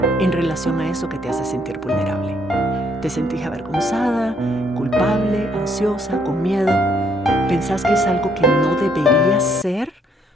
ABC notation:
X:1
M:4/4
L:1/8
Q:1/4=50
K:Cm
V:1 name="Upright piano"
c3 e f2 g z | e3 f g f c d |]
V:2 name="Upright piano"
C,, C [EG] G,, C,, =B, [DF] =B,, | C,, G, [CG] G,, C,, A, [CF] C, |]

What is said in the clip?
en relación a eso que te hace sentir vulnerable? ¿Te sentís avergonzada, culpable, ansiosa, con miedo? ¿Pensás que es algo que no deberías ser